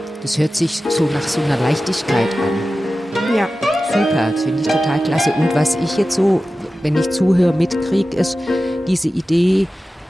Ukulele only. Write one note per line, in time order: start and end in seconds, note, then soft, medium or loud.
0.00 0.84 D#4 soft
0.00 0.85 F4 soft
0.00 0.84 A#4 soft
0.85 1.32 D#4 loud
0.85 1.32 F4 medium
0.85 1.31 G#4 medium
0.85 1.31 A#4 medium
1.32 1.59 D#4 medium
1.32 1.60 F4 medium
1.32 1.60 A#4 medium
1.60 2.08 D#4 medium
1.60 2.07 F4 medium
1.60 2.07 G#4 medium
1.60 2.06 A#4 medium
2.07 2.37 D#4 soft
2.07 2.37 F4 medium
2.07 2.36 A#4 medium
2.37 2.84 C#4 medium
2.37 2.84 F4 medium
2.37 2.84 G4 medium
2.37 2.82 A#4 loud
2.84 3.89 C#4 soft
2.84 3.89 F4 soft
2.84 3.88 A#4 soft
3.88 4.37 D#4 medium
3.88 4.36 G4 medium
3.88 4.36 A#4 medium
3.88 4.35 C#5 medium
4.37 4.64 D#4 soft
4.37 4.65 G4 medium
4.37 4.65 C#5 medium
4.65 5.13 D#4 medium
4.65 5.13 G4 medium
4.65 5.13 A#4 medium
4.65 5.11 C#5 medium
5.13 5.41 D#4 soft
5.13 5.42 C#5 medium
5.41 5.89 C4 medium
5.41 5.88 F4 medium
5.41 5.89 A#4 medium
5.41 5.87 C5 loud
5.89 6.95 C4 soft
5.89 6.95 F4 soft
5.89 6.96 C5 medium
6.95 7.42 C4 medium
6.95 7.42 F4 loud
6.95 7.42 A#4 medium
6.95 7.41 C5 loud
7.42 7.70 C4 medium
7.42 7.71 F4 medium
7.42 7.71 C5 medium
7.71 8.19 C4 medium
7.71 8.18 F4 medium
7.71 8.18 A#4 medium
7.71 8.17 C5 medium
8.18 8.47 C4 medium
8.18 8.48 F4 medium
8.18 8.47 C5 medium
8.47 8.86 C4 medium
8.47 8.86 F4 loud
8.47 8.85 A#4 medium
8.47 8.87 C5 medium